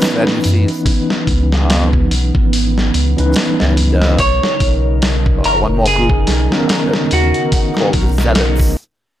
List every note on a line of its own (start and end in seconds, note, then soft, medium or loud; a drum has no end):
0.00 3.12 E3 medium
0.00 4.15 B3 medium
0.00 3.13 C#4 medium
0.00 3.13 D#4 medium
0.00 3.13 B4 medium
0.00 snare loud
0.00 open hi-hat medium
0.27 snare soft
0.44 0.66 F#2 medium
0.44 open hi-hat medium
0.68 closed hi-hat soft
0.86 kick loud
0.86 open hi-hat medium
1.10 snare soft
1.27 2.08 C#2 medium
1.27 kick loud
1.27 open hi-hat medium
1.52 snare soft
1.70 snare loud
1.70 open hi-hat medium
1.93 kick medium
2.11 2.32 B1 medium
2.11 open hi-hat medium
2.35 2.91 G#1 medium
2.35 kick loud
2.53 open hi-hat medium
2.78 snare soft
2.94 3.15 C#2 medium
2.94 open hi-hat medium
3.17 3.34 C#2 medium
3.17 4.17 E3 medium
3.17 4.17 C#4 medium
3.17 4.17 D#4 medium
3.17 4.18 B4 medium
3.17 closed hi-hat soft
3.36 snare loud
3.36 open hi-hat medium
3.60 4.17 C#2 medium
3.60 snare soft
3.77 open hi-hat medium
4.02 snare medium
4.18 4.40 B1 loud
4.18 8.77 C#3 medium
4.18 8.77 D#4 medium
4.18 8.77 A#4 medium
4.18 5.45 C#5 loud
4.18 kick loud
4.18 open hi-hat medium
4.43 snare medium
4.60 5.41 B1 medium
4.60 kick medium
4.60 open hi-hat medium
5.02 snare loud
5.02 open hi-hat medium
5.26 kick loud
5.44 5.66 F#1 medium
5.44 5.57 A#4 loud
5.44 open hi-hat medium
5.69 6.25 F#1 medium
5.86 7.13 G#4 loud
5.86 open hi-hat medium
6.09 kick medium
6.27 6.49 B1 medium
6.27 snare soft
6.27 open hi-hat medium
6.51 8.77 D#3 medium
6.51 8.77 B3 medium
6.51 8.77 C#4 medium
6.51 8.77 A#4 medium
6.51 snare medium
6.69 snare loud
6.69 open hi-hat medium
6.93 snare soft
7.11 7.33 D#2 medium
7.11 8.77 F#4 medium
7.11 open hi-hat medium
7.34 closed hi-hat soft
7.52 kick loud
7.52 open hi-hat medium
7.77 snare soft
7.93 8.74 B1 medium
7.93 kick medium
7.93 open hi-hat medium
8.18 snare soft
8.35 snare loud
8.35 open hi-hat medium
8.59 kick medium